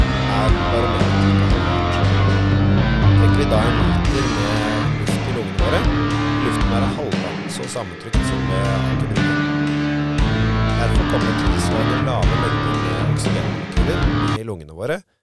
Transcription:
Already playing: C2 C3
0.00 C4
0.48 F1 F2 F3, kick, crash
0.99 G1 G2 G3, snare, crash
1.50 F1 F2 F3, kick, crash
2.01 G1 G2 G3, snare
2.28 snare
2.52 high tom
2.76 A1 A2 A3, high tom
3.02 G1 G2 G3, mid tom
3.29 mid tom
3.54 D1 D2 D3, floor tom
3.80 F1 F2 F3, floor tom
4.05 D1 D2 D3, kick, crash
4.56 ride
4.82 D1 D2
5.07 snare, ride
5.58 F1 F2 F3, kick, ride
5.84 D1 D2 D3, kick
6.10 ride
6.61 G1 G2 G3, kick, ride
6.86 muted distorted electric guitar stroke, muted picked electric bass stroke
7.12 snare, ride
7.63 ride
8.13 C2 C3 C4, kick, ride
8.65 ride
8.92 D1 D2
9.16 D2 D3 D4, snare, ride
9.67 ride
10.18 A1 A2 A3, kick, ride
10.69 ride
10.95 D1 D2 D3, kick
11.21 snare, ride
11.47 F1 F2 F3, kick
11.71 D1 D2 D3, ride
11.98 D1 D2
12.22 D1 D2 D3, kick, ride
12.74 ride
13.01 D1 D2
13.25 snare, ride
13.77 F1 F2 F3, kick, ride
14.03 D1 D2 D3, kick
14.28 ride

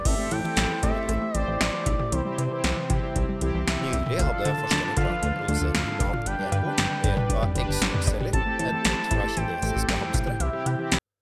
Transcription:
0.05 A1 E3 A3 C4 E4 G4 A4 C5 E5, kick, closed hi-hat, crash
0.18 A3 C4 G4 A4
0.31 A2 E3 G5, closed hi-hat
0.44 E3 C4 G4 A4
0.57 A1 E3, snare, closed hi-hat
0.70 E3
0.83 A2 E3 C4 G4 A4 E5, kick, closed hi-hat
0.96 A3
1.09 A1 E3, closed hi-hat
1.22 A3
1.35 A1 E3 C4 G4 C5 D5, closed hi-hat
1.48 A1 E3
1.61 A1 E3 D5, snare, closed hi-hat
1.74 E3
1.86 B1 E5, kick, closed hi-hat
1.99 G4, mid tom
2.12 C2 C3 E3 C4 E4 G4 C5, closed hi-hat
2.25 G3 C4 E4 G4
2.38 C3 E3 C5, closed hi-hat
2.51 E3 C4 E4 G4
2.64 C2 E3, snare, closed hi-hat
2.77 E3
2.90 C3 E3 C4 E4 G4, kick, closed hi-hat
3.03 G3
3.16 C2 E3, kick, closed hi-hat
3.29 G3
3.41 C2 E3 C4 E4 G4, closed hi-hat
3.54 C2 E3
3.67 C2 E3 E5, snare, closed hi-hat
3.80 E3
3.93 C2 E5, closed hi-hat
4.06 G4, mid tom
4.19 D2 D3 D4 F4 A4 F5, kick, closed hi-hat
4.32 F3 D4 F4 A4
4.45 D3 A5, closed hi-hat
4.58 D3 D4 F4 A4
4.71 D2 D3, snare, closed hi-hat
4.84 D3
4.97 D3 D4 F4 B4 F5, kick, closed hi-hat
5.10 F3
5.22 D2 D3, closed hi-hat
5.36 F3
5.48 D2 D3 D4 F4 A4, closed hi-hat
5.61 D2 D3
5.74 D2 D3 F5, snare, closed hi-hat
5.87 D3
6.00 F1 D5, kick, closed hi-hat
6.13 F4, mid tom
6.26 G1 D3 G3 D4 G4 B4 D5 G5, closed hi-hat
6.39 G3 D4 G4 B4
6.52 G2 D3 G5, closed hi-hat, cowbell
6.65 D3 D4 G4 B4
6.78 G1 D3, snare, closed hi-hat
6.91 D3
7.04 G2 D3 D4 G4 B4, kick, closed hi-hat
7.17 G3, mid tom
7.29 G1 D3, kick, closed hi-hat
7.43 G3, mid tom
7.55 G1 D3 D4 G4 B4, closed hi-hat
7.68 G1 D3
7.81 G1 D3, snare, closed hi-hat
7.94 D3, mid tom
8.07 G1 D5, kick, closed hi-hat
8.20 G4, mid tom
8.33 A1 E3 A3 C4 E4 G4 A4 C5 A5, kick, closed hi-hat
8.46 A3 C4 G4 A4
8.59 A2 E3 A5, closed hi-hat
8.72 E3 C4 G4 A4
8.85 A1 E3, snare, closed hi-hat
8.98 E3
9.11 A2 E3 C4 G4 A4, kick, closed hi-hat
9.24 A3
9.37 A1 E3 G5, closed hi-hat
9.50 A3
9.62 A1 E3 C4 G4 A4, closed hi-hat
9.76 A1 E3
9.88 A1 E3 G5, snare, closed hi-hat
10.01 E3
10.14 B1 E5, kick, closed hi-hat
10.27 G4, mid tom
10.40 C2 C3 E3 C4 E4 G4 E5, closed hi-hat
10.53 G3 C4 E4 G4
10.66 C3 E3 G5, closed hi-hat
10.79 E3 C4 E4 G4
10.92 C2 E3, snare, closed hi-hat

